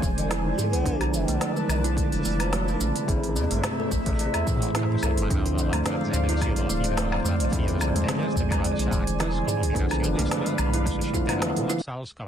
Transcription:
Already playing: D3 F3 G#3 C4 E4 C5 D5 G#5
0.02 E1 E3, kick, shaker
0.18 open hi-hat, shaker
0.31 E4, snare, open hi-hat, low woodblock, shaker
0.58 G#2 G#4, shaker
0.72 B1, open hi-hat, shaker
0.83 B1 D3 F3 B3 D4 B4 D5 A5, kick, open hi-hat, shaker
1.01 open hi-hat, low woodblock
1.13 F1, shaker
1.28 B1 A3, open hi-hat, shaker
1.41 snare, open hi-hat, shaker
1.56 G#3, shaker
1.68 B1, low woodblock, shaker
1.84 E4, open hi-hat, shaker
1.97 kick, open hi-hat, shaker
2.11 F1, open hi-hat, shaker
2.25 F1 A3, shaker
2.40 open hi-hat, low woodblock, shaker
2.53 A3, snare, open hi-hat, shaker
2.68 shaker
2.80 A1 A3, shaker
2.96 open hi-hat, shaker
3.06 A1 A3 C4 E4 G#4 C5 E5, kick, open hi-hat, shaker
3.23 open hi-hat
3.36 E2, tabla na, shaker
3.51 A1 A3, open hi-hat, tabla tin, tabla ge, shaker
3.64 snare, open hi-hat, low woodblock, shaker
3.79 A4, tabla tin
3.92 A1, kick, shaker
4.06 A3, kick, open hi-hat, tabla na, shaker
4.19 open hi-hat, tabla na, shaker
4.34 E2, open hi-hat, low woodblock, shaker
4.47 A2 E3, kick, shaker
4.62 open hi-hat, shaker
4.75 E4, snare, open hi-hat, shaker
5.02 C2 A4, tabla tin, low woodblock, shaker
5.17 E1, open hi-hat, shaker
5.28 D2 D3 F3 C4 D4 D5 F5, kick, open hi-hat, shaker
5.46 open hi-hat
5.58 A1, tabla na, shaker
5.72 D2 A3, open hi-hat, tabla tin, tabla ge, low woodblock, shaker
5.86 snare, open hi-hat, shaker
6.00 G#3, tabla tin
6.13 D2, shaker
6.29 E4, open hi-hat, tabla na, shaker
6.41 kick, open hi-hat, low woodblock, shaker
6.56 A1, open hi-hat, shaker
6.69 D1 A3, shaker
6.84 open hi-hat, tabla na, shaker
6.97 A3, snare, open hi-hat, shaker
7.12 low woodblock
7.24 F2 A3, shaker
7.39 A1, open hi-hat, tabla tin, shaker
7.51 E2 D3 F3 G#3 C4 G#5, kick, open hi-hat, shaker
7.55 E4
7.68 open hi-hat
7.80 B1, tabla na, low woodblock, shaker
7.95 E2 G#3, open hi-hat, tabla tin, tabla ge, shaker
8.09 snare, open hi-hat, shaker
8.23 G#4, tabla tin
8.36 E2, kick, shaker
8.51 G#3, kick, open hi-hat, tabla na, low woodblock, shaker
8.63 open hi-hat, tabla na, shaker
8.78 B1, open hi-hat, shaker
8.91 E1 E3, kick, shaker
9.07 open hi-hat, shaker
9.20 E4, snare, open hi-hat, low woodblock, shaker
9.47 G#2 G#4, tabla tin, shaker
9.62 B1, open hi-hat, shaker
9.73 B1 D3 F3 B3 D4 B4 D5 F5, kick, open hi-hat, shaker
9.91 open hi-hat, low woodblock
10.02 F1, tabla na, tabla ge, shaker
10.18 B1 A3, open hi-hat, tabla tin, tabla ge, shaker
10.31 snare, open hi-hat, shaker
10.45 G#3, open hi-hat, tabla tin, shaker
10.58 B1, low woodblock, shaker
10.73 E4, open hi-hat, tabla na, shaker
10.86 kick, open hi-hat, shaker
11.01 open hi-hat, shaker
11.13 D3 F3 A3 B3 E4 F4, kick, shaker
11.27 D3 A3 B3, open hi-hat, tabla na, low woodblock, shaker
11.42 E3, snare, open hi-hat, shaker
11.56 open hi-hat, shaker
11.69 E4, shaker

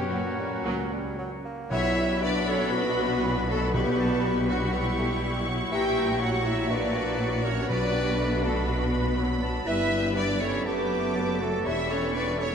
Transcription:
Already playing: F#2 B2 F#3 C#4 G4 C#5
0.11 A#2 F#3 C#4 F#4 A#4
0.40 G3
0.65 C#2 F#3 C#4 F#4
0.92 G3
1.19 F#3
1.45 A#3
1.70 B1 B2 B3 D4 E4 F#4 C#5 E5 B5
1.97 G3
2.22 F#3 D4 B4 D5 B5
2.48 C#4 A4 C#5
2.72 B3 F#4 B4 B5
3.24 E3 B5
3.48 F#3 A3 F#4 A4
3.74 B2 G3 B3 E4 G4 B4 B5 C#6
3.99 A5
4.26 B5
4.49 F#3 D4 F#4
4.73 G3 B3 E4 G4
4.99 A3
5.23 G3
5.48 F#3
5.72 A#1 A#2 E3 F#4 G4 E5 G5 A#5
5.98 A#5
6.20 F#3 F#4 C#5 F#5 A#5
6.44 E4 C#5 E5
6.68 A#3 D4 B4 D5
6.96 A#3
7.20 F#3
7.44 C#4 A#4 C#5
7.69 B1 B2 F#3 D4 B4 D5 B5
7.94 G3
8.19 A3 B5
8.43 A3 B3 F#4 A4
8.68 B3 F#4 B4
9.18 F#3 B5
9.42 A5
9.65 G1 G2 G3 B3 E4 G4 B4 E5 B5
10.15 D4 B4 D5 B5
10.39 C#4 A4 C#5
10.65 F#1 F#2 A3 B3 G4 A4 B4 A5 D6
11.16 F#3 A5
11.40 A3 F#4 A4 A5
11.64 E1 E2 E3 G3 E4 G4 C#5 E5 B5 C#6
11.90 C#4 A4 C#5
12.14 D4 B4 D5
12.39 C#4 A4 C#5

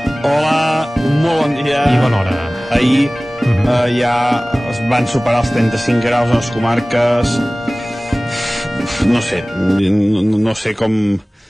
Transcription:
Already playing: A#2 A#3
0.06 F5, concert bass drum, snare
0.16 G5
0.21 F5
0.29 D#5, snare
0.36 F5
0.44 D#5
0.51 D5, snare
0.74 snare
0.96 C5, concert bass drum, snare
1.41 D5, snare
1.51 D#5
1.56 D5
1.63 C5, snare
1.70 D5
1.86 A#4, concert bass drum, snare
2.27 C5 D5, snare
2.53 snare
2.75 D5, concert bass drum, snare
2.94 D#5
2.98 D5
3.16 C5
3.20 D5, snare
3.39 D#5 F5, snare
3.58 G#5
3.64 G5, concert bass drum, snare
4.10 F5
4.17 G5
4.23 F5
4.32 snare
4.54 D#5, concert bass drum, snare
4.76 snare
4.99 D5, snare
5.21 snare
5.43 C5, concert bass drum, snare
5.66 snare
5.89 A#4, snare
6.11 snare
6.33 C5, concert bass drum, snare
6.44 D5
6.49 C5
6.56 snare
6.60 A#4 C5
6.75 F5, snare
6.79 D5
7.01 snare
7.23 F5, concert bass drum, snare
7.68 G#4, snare
7.79 A#4
7.83 G#4
7.90 G4, snare
7.98 G#4
8.09 C5, concert bass drum, snare
8.13 A#4
8.57 snare
8.79 D5, snare
8.91 G5
8.95 F5
9.02 D#5, concert bass drum, snare
9.36 G5 A5
9.47 F5, snare
9.69 snare

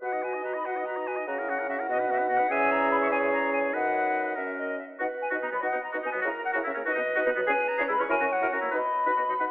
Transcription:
0.01 B2 F#4 B4 D#5 F#5
0.13 D#4 D#5
0.23 F#4 B4 G#5
0.34 D#4 D#5
0.44 F#4 B4 A#5
0.54 D#4 D#5 B5
0.64 B2 F#4 B4 F#5
0.76 D#4 D#5
0.85 F#4 B4 A#5
0.96 D#4 D#5
1.06 F#4 B4 G#5
1.17 D#4 D#5
1.27 C#3 C#4 F#4 F#5 A#5
1.39 E4 A#4
1.48 C#4 F#4 F#5
1.59 E4 A#4
1.68 C#4 F#4 E5
1.79 E4 A#4
1.89 B2 B3 F#4 D#5
1.99 D#4 B4
2.10 B3 F#4 E5
2.18 D#4 B4
2.28 B3 F#4 F#5
2.38 D#4 B4
2.49 E2 C#4 G#4 E5 G#5
2.71 A#5
2.91 B5
3.02 C#6
3.11 C#4 G#4 C#5 G#5
3.32 A#5
3.52 G#5
3.73 F#2 D#4 B4 D#5 F#5
4.35 F#2 C#4 A#4 E5
4.57 D#5
4.78 E5
4.99 B2 D#4 F#4 B4 F#5
5.21 G#5
5.30 B2 D#4 F#4
5.42 B2 B3 D#4 A#5
5.52 B2 F#3 B3 B5
5.61 B2 D#4 F#4 D#5 F#5
5.72 B2 B3 D#4
5.84 A#5
5.92 B2 D#4 F#4
6.03 B2 B3 D#4 G#5
6.12 B2 F#3 B3
6.22 C#3 F#4 A#4 A#5
6.26 E4
6.44 F#5
6.53 C#3 E4 F#4
6.64 C#3 C#4 E4 E5
6.74 C#3 A#3 C#4
6.85 B2 D#4 F#4 B4 D#5
6.95 B2 B3 D#4
7.15 B2 D#4 F#4
7.26 B2 B3 D#4
7.36 B2 F#3 B3
7.47 E2 C#4 G#4 G#5
7.67 A#5
7.78 E2 C#4 G#4
7.89 E2 G#3 E4 B5
7.98 E2 E3 C#4 C#6
8.09 F#2 E4 A#4 C#5 G#5
8.21 F#2 C#4 F#4
8.32 F#5
8.41 F#2 E4 A#4
8.52 F#2 C#4 F#4 A#5
8.61 F#2 A#3 E4
8.71 B2 D#4 B4 D#5
8.76 B5
9.06 B2 D#4 B4
9.17 B2 B3 F#4
9.28 B2 F#3 D#4
9.39 B2 D#4 B4 F#5

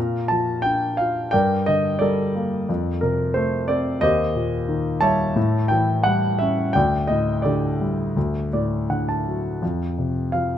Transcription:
Already playing: A#2 D5 F5 A#5
0.28 F3 A5
0.62 D4 G5
0.97 F4 F5
1.31 G2 A#4 D5 G5
1.66 D3 D#5
1.99 G3 A4 A#4 D5
2.35 A#3
2.69 F2
3.01 C3 A#4
3.34 A3 C5
3.68 C4 D5
4.01 D#2 G4 C5 D#5
4.35 A#2
4.68 D#3
5.01 G3 C#5 E5 A5
5.36 A2
5.68 E3 G5
6.03 G3 F#5
6.39 C#4 E5
6.73 D2 D5 G5
7.07 A2 D#5
7.42 D3 G4 A4 D5
7.81 G3
8.17 D2
8.53 A2 D5
8.90 D3 F#5
9.09 A5
9.27 F#3
9.62 F2
9.99 C3
10.32 F3 F5

